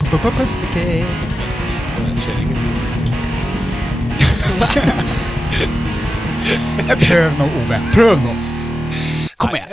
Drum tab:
CC |x---x---x---x---|x---x---x---x---|x---x---x---x---|x---x---x---x---|
SD |----o-------o---|----o-------o---|----o-------o---|----o-------o---|
FT |----------------|----------------|----------------|----------------|
BD |oooooooooooooooo|oooooooooooooooo|oooooooooooooooo|oooooooooooooooo|

CC |----------------|----------------|
SD |o---------------|----------------|
FT |o---------------|----------------|
BD |----------------|----------------|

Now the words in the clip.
Pussycat. nei. Det skjer ingenting i mitt liv. Eh, Prøv nå, Ove. Prøv nå. Kom igjen.